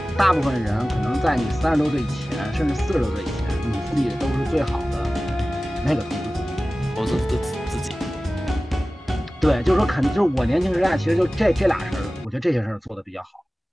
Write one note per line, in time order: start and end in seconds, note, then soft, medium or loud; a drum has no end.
0.00 0.43 C#3 medium
0.00 0.43 F#3 medium
0.00 0.87 A3 medium
0.00 0.43 B3 medium
0.00 0.43 E4 medium
0.00 0.17 G#4 medium
0.00 2.75 E5 medium
0.00 0.88 G#5 medium
0.00 0.88 B5 medium
0.08 0.30 E2 medium
0.08 muted clean electric guitar stroke soft
0.08 ride medium
0.16 0.42 B4 loud
0.16 hi-hat pedal medium
0.20 muted clean electric guitar stroke soft
0.20 high conga medium
0.32 ride medium
0.40 0.55 E2 medium
0.40 0.56 A3 medium
0.40 0.55 B3 medium
0.40 0.55 E4 medium
0.40 0.58 G#4 medium
0.40 0.55 G#4 medium
0.40 snare medium
0.40 ride medium
0.55 0.91 C#3 medium
0.55 0.91 F#3 medium
0.55 0.91 B3 medium
0.55 0.91 C#4 medium
0.55 0.65 G#4 medium
0.55 muted clean electric guitar stroke soft
0.55 muted upright bass stroke soft
0.55 ride medium
0.64 0.92 G#2 medium
0.64 2.07 F#4 loud
0.64 muted clean electric guitar stroke soft
0.64 hi-hat pedal medium
0.80 0.89 B3 soft
0.80 0.90 E4 soft
0.80 0.90 G#4 soft
0.80 ride soft
0.90 1.02 C#2 loud
0.90 1.03 E3 medium
0.90 1.03 B3 medium
0.90 1.03 D#4 medium
0.90 1.02 F#4 medium
0.90 2.79 B4 medium
0.90 6.56 G#5 medium
0.90 2.78 D#6 medium
0.90 kick loud
0.90 ride medium
1.03 1.13 B1 medium
1.03 muted clean electric guitar stroke soft
1.03 ride medium
1.13 1.26 C#2 medium
1.13 1.25 C#3 medium
1.13 1.25 F#3 medium
1.13 1.25 B3 medium
1.13 1.25 E4 medium
1.13 muted clean electric guitar stroke soft
1.13 hi-hat pedal medium
1.13 high conga medium
1.13 low conga medium
1.26 1.96 C#3 medium
1.26 1.96 F#3 medium
1.26 1.96 B3 medium
1.26 1.96 E4 medium
1.26 muted clean electric guitar stroke soft
1.26 kick medium
1.26 ride medium
1.37 1.49 C#3 medium
1.37 1.53 E3 medium
1.37 1.53 B3 medium
1.37 1.53 D#4 medium
1.37 1.53 F#4 medium
1.37 snare medium
1.37 ride medium
1.50 kick medium
1.50 ride medium
1.50 high conga medium
1.60 1.83 E2 medium
1.60 1.74 E3 medium
1.60 1.73 B3 medium
1.60 1.73 D#4 medium
1.60 1.73 F#4 medium
1.60 kick medium
1.60 hi-hat pedal medium
1.60 low conga medium
1.74 muted clean electric guitar stroke soft
1.74 snare soft
1.74 ride medium
1.84 1.98 E3 medium
1.84 1.97 B3 medium
1.84 1.97 D#4 medium
1.84 1.96 F#4 medium
1.84 muted upright bass stroke soft
1.84 ride medium
1.84 high conga medium
1.97 2.52 C#2 medium
1.97 muted clean electric guitar stroke medium
1.97 ride medium
2.08 2.29 C#3 medium
2.08 2.29 F#3 medium
2.08 2.29 B3 medium
2.08 2.29 E4 medium
2.08 muted clean electric guitar stroke soft
2.08 hi-hat pedal medium
2.08 high conga medium
2.21 ride medium
2.31 2.52 C#3 medium
2.31 2.45 E3 medium
2.31 2.53 F#3 medium
2.31 2.44 B3 soft
2.31 2.53 B3 medium
2.31 2.44 D#4 medium
2.31 2.53 D#4 medium
2.31 2.55 E4 medium
2.31 2.43 F#4 medium
2.31 snare medium
2.31 ride medium
2.31 low conga medium
2.45 muted clean electric guitar stroke soft
2.45 ride medium
2.54 2.79 C#2 medium
2.54 2.80 C#3 medium
2.54 2.80 F#3 medium
2.54 2.80 B3 medium
2.54 2.80 E4 medium
2.54 2.77 F#4 medium
2.54 muted clean electric guitar stroke soft
2.54 hi-hat pedal medium
2.54 low conga medium
2.69 2.79 B3 soft
2.69 2.79 D#4 soft
2.69 2.80 F#4 medium
2.69 ride medium
2.78 2.91 D#2 loud
2.78 2.93 F#3 medium
2.78 2.92 C#4 medium
2.78 2.92 F4 medium
2.78 3.04 G#4 medium
2.78 6.55 G#4 medium
2.78 2.92 G#4 medium
2.78 6.55 F5 medium
2.78 4.68 C#6 medium
2.78 kick loud
2.78 ride medium
2.91 3.01 A#1 medium
2.91 muted clean electric guitar stroke soft
2.91 ride medium
3.02 3.14 D#2 medium
3.02 3.24 D#3 medium
3.02 3.24 G#3 medium
3.02 3.24 C#4 medium
3.02 3.24 F4 medium
3.02 3.50 A#4 loud
3.02 muted clean electric guitar stroke soft
3.02 hi-hat pedal medium
3.16 muted clean electric guitar stroke soft
3.16 snare soft
3.16 ride medium
3.26 3.48 A#1 medium
3.26 3.57 D#3 medium
3.26 3.42 F#3 medium
3.26 3.58 G#3 medium
3.26 3.42 C#4 medium
3.26 3.57 C#4 medium
3.26 3.57 D#4 medium
3.26 3.43 F4 medium
3.26 3.43 G#4 medium
3.26 snare medium
3.26 ride medium
3.39 kick medium
3.39 ride medium
3.39 high conga medium
3.48 3.84 D#2 medium
3.48 3.63 F#3 medium
3.48 3.63 C#4 medium
3.48 3.63 F4 medium
3.48 3.76 G#4 medium
3.48 3.62 G#4 medium
3.48 kick medium
3.48 snare soft
3.48 hi-hat pedal medium
3.48 low conga medium
3.62 4.22 D#3 medium
3.62 4.22 G#3 medium
3.62 4.22 C#4 medium
3.62 4.22 F4 medium
3.62 muted clean electric guitar stroke soft
3.62 ride medium
3.73 3.87 F#3 medium
3.73 3.86 C#4 medium
3.73 3.86 F4 medium
3.73 4.24 F4 medium
3.73 3.86 G#4 medium
3.73 ride medium
3.86 4.09 C#2 medium
3.86 muted clean electric guitar stroke soft
3.86 ride medium
3.96 muted clean electric guitar stroke soft
3.96 hi-hat pedal medium
3.96 high conga medium
4.10 ride medium
4.20 4.34 C#2 medium
4.20 4.35 F#3 medium
4.20 4.34 C#4 medium
4.20 4.34 F4 medium
4.20 4.34 G#4 medium
4.20 4.48 G#4 loud
4.20 snare loud
4.20 ride medium
4.34 4.84 D#3 medium
4.34 4.84 G#3 medium
4.34 4.84 C#4 medium
4.34 4.84 F4 medium
4.34 muted clean electric guitar stroke soft
4.34 muted upright bass stroke soft
4.34 ride medium
4.44 4.68 D#2 medium
4.44 6.11 F4 loud
4.44 muted clean electric guitar stroke soft
4.44 hi-hat pedal medium
4.44 low conga medium
4.57 4.68 C#4 soft
4.57 4.69 F4 soft
4.57 4.69 G#4 soft
4.57 ride medium
4.67 4.81 F#2 medium
4.67 4.82 F#3 medium
4.67 4.82 C#4 medium
4.67 4.81 F4 medium
4.67 4.81 G#4 medium
4.67 6.56 D#6 medium
4.67 kick loud
4.67 ride medium
4.80 4.92 C#2 medium
4.80 muted clean electric guitar stroke soft
4.80 ride medium
4.91 5.04 D#2 medium
4.91 5.04 D#3 medium
4.91 5.04 G#3 medium
4.91 5.04 C#4 medium
4.91 5.04 D#4 medium
4.91 muted clean electric guitar stroke soft
4.91 hi-hat pedal medium
5.05 5.75 D#3 medium
5.05 5.75 G#3 medium
5.05 5.75 C#4 medium
5.05 5.75 D#4 medium
5.05 muted clean electric guitar stroke medium
5.05 kick medium
5.05 snare soft
5.05 ride medium
5.15 5.29 D#3 medium
5.15 5.32 F#3 medium
5.15 5.33 C#4 medium
5.15 5.33 F4 medium
5.15 5.33 G#4 medium
5.15 snare loud
5.15 ride medium
5.28 kick medium
5.28 ride medium
5.28 high conga medium
5.39 5.61 F#2 medium
5.39 5.53 F#3 medium
5.39 5.54 C#4 medium
5.39 5.53 F4 medium
5.39 5.53 G#4 medium
5.39 kick medium
5.39 hi-hat pedal medium
5.39 low conga medium
5.52 muted clean electric guitar stroke soft
5.52 snare soft
5.52 ride medium
5.63 5.77 F#3 medium
5.63 5.76 C#4 medium
5.63 5.76 F4 loud
5.63 5.75 G#4 medium
5.63 muted upright bass stroke soft
5.63 ride medium
5.76 6.31 D#2 medium
5.76 ride medium
5.87 6.08 D#3 medium
5.87 6.08 G#3 medium
5.87 6.08 C#4 medium
5.87 6.09 G#4 medium
5.87 muted clean electric guitar stroke soft
5.87 hi-hat pedal medium
5.87 high conga medium
6.00 ride medium
6.10 6.32 D#3 medium
6.10 6.24 F#3 medium
6.10 6.32 G#3 medium
6.10 6.23 C#4 medium
6.10 6.32 C#4 medium
6.10 6.32 D#4 medium
6.10 6.35 F4 medium
6.10 6.23 F4 medium
6.10 6.23 G#4 medium
6.10 snare loud
6.10 ride medium
6.24 muted clean electric guitar stroke soft
6.24 ride medium
6.34 6.58 F2 medium
6.34 6.59 D#3 medium
6.34 6.59 G#3 medium
6.34 6.59 C#4 medium
6.34 6.59 F4 medium
6.34 6.60 F#4 loud
6.34 muted clean electric guitar stroke soft
6.34 hi-hat pedal medium
6.48 6.58 C#4 soft
6.48 6.58 F4 soft
6.48 6.58 G#4 soft
6.48 ride medium
6.58 6.74 F#2 loud
6.58 6.72 A3 medium
6.58 8.47 A3 medium
6.58 6.71 B3 medium
6.58 6.71 E4 medium
6.58 6.97 G#4 loud
6.58 6.70 G#4 medium
6.58 8.47 E5 medium
6.58 8.47 G#5 medium
6.58 8.47 B5 medium
6.58 kick loud
6.58 ride medium
6.71 6.81 C#2 medium
6.71 muted clean electric guitar stroke soft
6.71 ride medium
6.82 6.94 F#2 medium
6.82 7.03 C#3 medium
6.82 7.03 F#3 medium
6.82 7.03 B3 medium
6.82 7.03 E4 medium
6.82 muted clean electric guitar stroke soft
6.82 hi-hat pedal medium
6.95 7.54 A4 loud
6.95 muted clean electric guitar stroke soft
6.95 ride medium
7.05 7.27 C#2 medium
7.05 7.37 C#3 medium
7.05 7.37 F#3 medium
7.05 7.21 A3 medium
7.05 7.21 B3 medium
7.05 7.37 B3 medium
7.05 7.37 D#4 medium
7.05 7.21 E4 medium
7.05 7.21 G#4 medium
7.05 snare loud
7.05 ride medium
7.19 kick medium
7.19 ride medium
7.19 high conga medium
7.29 7.63 F#2 medium
7.29 7.42 A3 medium
7.29 7.42 B3 medium
7.29 7.41 E4 medium
7.29 7.41 G#4 medium
7.29 kick medium
7.29 snare soft
7.29 hi-hat pedal medium
7.29 low conga medium
7.42 8.01 C#3 medium
7.42 8.01 F#3 medium
7.42 8.01 B3 medium
7.42 8.01 F#4 medium
7.42 muted clean electric guitar stroke soft
7.42 snare soft
7.42 ride medium
7.53 7.66 A3 medium
7.53 7.66 B3 medium
7.53 7.65 E4 medium
7.53 7.65 G#4 medium
7.53 7.93 G#4 loud
7.53 ride medium
7.66 7.88 E2 medium
7.66 muted clean electric guitar stroke soft
7.66 ride medium
7.77 muted clean electric guitar stroke soft
7.77 hi-hat pedal medium
7.77 high conga medium
7.91 8.29 E4 medium
7.91 ride medium
8.00 8.13 E2 medium
8.00 8.13 A3 medium
8.00 8.12 B3 medium
8.00 8.12 E4 medium
8.00 8.11 G#4 medium
8.00 snare loud
8.00 ride medium
8.12 8.48 C#3 medium
8.12 8.48 F#3 medium
8.12 8.48 B3 medium
8.12 8.48 E4 medium
8.12 muted clean electric guitar stroke soft
8.12 muted upright bass stroke soft
8.12 ride medium
8.23 8.47 F#2 loud
8.23 8.48 D#4 medium
8.23 muted clean electric guitar stroke soft
8.23 hi-hat pedal medium
8.23 low conga medium
8.37 8.47 B3 soft
8.37 8.48 E4 soft
8.37 8.48 G#4 soft
8.37 ride medium
8.48 8.58 D#2 loud
8.48 8.57 A#3 medium
8.48 8.56 C#4 loud
8.48 8.57 C#4 medium
8.48 8.56 D#4 medium
8.48 8.57 D#4 medium
8.48 8.56 F#4 medium
8.48 8.55 F#4 medium
8.48 10.36 G#4 medium
8.48 10.36 F5 medium
8.48 10.36 F#5 medium
8.48 10.36 C#6 medium
8.48 kick medium
8.48 snare medium
8.48 low conga medium
8.71 8.81 D#2 loud
8.71 8.81 A#3 medium
8.71 8.80 C#4 medium
8.71 8.81 C#4 medium
8.71 8.80 D#4 medium
8.71 8.81 D#4 medium
8.71 8.80 F#4 medium
8.71 8.79 F#4 medium
8.71 kick medium
8.71 snare medium
8.71 low conga medium
9.08 9.17 D#2 medium
9.08 9.16 A#3 medium
9.08 9.15 C#4 medium
9.08 9.16 C#4 medium
9.08 9.15 D#4 medium
9.08 9.16 D#4 medium
9.08 9.15 F#4 loud
9.08 9.15 F#4 medium
9.08 kick medium
9.08 snare medium
9.08 low conga medium
9.43 9.52 D#2 medium
9.43 9.52 A#3 medium
9.43 9.51 C#4 medium
9.43 9.52 C#4 loud
9.43 9.51 D#4 medium
9.43 9.51 F#4 medium
9.43 kick medium
9.43 snare medium
9.43 low conga loud
9.66 9.76 D#2 medium
9.66 9.76 A#3 medium
9.66 9.75 C#4 medium
9.66 9.76 C#4 medium
9.66 9.75 D#4 medium
9.66 9.76 D#4 medium
9.66 9.75 F#4 medium
9.66 kick medium
9.66 snare medium
9.66 low conga loud
9.79 9.87 D#2 medium
9.79 9.87 A#3 medium
9.79 9.87 C#4 medium
9.79 9.87 D#4 medium
9.79 9.87 F#4 medium
9.79 9.88 F#4 medium
9.79 kick medium
9.79 snare medium
9.79 low conga medium
10.03 10.11 D#2 medium
10.03 10.11 A#3 medium
10.03 10.11 C#4 medium
10.03 10.11 D#4 medium
10.03 10.11 F#4 medium
10.03 kick medium
10.03 snare medium
10.03 low conga medium
10.37 10.49 D#2 medium
10.37 10.68 D#3 medium
10.37 10.53 F#3 medium
10.37 10.68 G#3 medium
10.37 10.53 C#4 medium
10.37 10.68 C#4 medium
10.37 10.53 F4 medium
10.37 10.68 F#4 medium
10.37 10.53 A#4 medium
10.37 12.25 C#5 medium
10.37 12.25 F5 medium
10.37 12.25 F#5 medium
10.37 12.25 D#6 medium
10.37 kick loud
10.37 ride medium
10.61 10.73 D#2 loud
10.61 muted clean electric guitar stroke soft
10.61 snare soft
10.61 hi-hat pedal medium
10.61 ride medium
10.74 11.13 D#3 medium
10.74 11.13 G#3 medium
10.74 11.13 C#4 medium
10.74 11.13 F#4 medium
10.74 10.86 D#5 medium
10.74 muted clean electric guitar stroke soft
10.74 muted upright bass stroke soft
10.74 ride medium
10.74 high conga medium
10.84 11.19 G#2 medium
10.84 10.98 F#3 medium
10.84 10.96 C#4 medium
10.84 10.96 F4 medium
10.84 10.95 A#4 medium
10.84 10.99 C#5 medium
10.84 snare loud
10.84 ride medium
10.97 11.10 A#4 medium
10.97 muted clean electric guitar stroke soft
11.08 11.21 F#3 medium
11.08 11.20 C#4 medium
11.08 11.20 F4 medium
11.08 11.23 A4 medium
11.08 11.20 A#4 medium
11.08 hi-hat pedal medium
11.08 ride medium
11.08 low conga medium
11.21 11.31 A#1 medium
11.21 11.51 D#3 medium
11.21 11.50 G#3 medium
11.21 11.51 C#4 medium
11.21 11.51 F4 medium
11.21 muted clean electric guitar stroke soft
11.21 ride soft
11.25 11.34 G4 medium
11.32 11.44 C#2 medium
11.32 11.42 G#4 medium
11.32 ride medium
11.32 high conga medium
11.43 11.67 A#1 loud
11.43 11.49 A#4 medium
11.43 muted clean electric guitar stroke soft
11.51 11.57 G#4 medium
11.55 11.96 D#3 medium
11.55 11.69 F#3 medium
11.55 11.96 G#3 medium
11.55 11.68 C#4 medium
11.55 11.96 C#4 medium
11.55 11.68 F4 medium
11.55 11.81 F#4 medium
11.55 11.68 A#4 medium
11.55 kick medium
11.55 hi-hat pedal medium
11.55 ride medium
11.69 11.81 F4 medium
11.69 muted clean electric guitar stroke soft
11.69 ride medium
11.79 12.01 A#1 medium
11.79 11.95 F#3 medium
11.79 11.95 C#4 medium
11.79 11.95 F4 medium
11.79 11.94 F#4 medium
11.79 11.95 A#4 medium
11.79 ride medium
11.92 12.05 A#3 soft
11.92 kick medium
11.92 snare loud
12.03 12.25 D#3 medium
12.03 12.25 G#3 medium
12.03 12.05 C#4 medium
12.03 12.18 C#4 medium
12.03 12.25 F#4 medium
12.03 muted clean electric guitar stroke soft
12.03 hi-hat pedal medium
12.03 ride medium
12.03 low conga medium
12.15 muted clean electric guitar stroke soft
12.15 ride medium
12.15 high conga medium
12.21 12.25 F4 medium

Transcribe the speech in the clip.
大部分人可能在你三十多岁以前，甚至四十多岁以前，你自己都是最好的那个投资品，投资自自己。对，就是说，肯就是我年轻时代，其实就这这俩事儿，我觉得这些事儿做的比较好。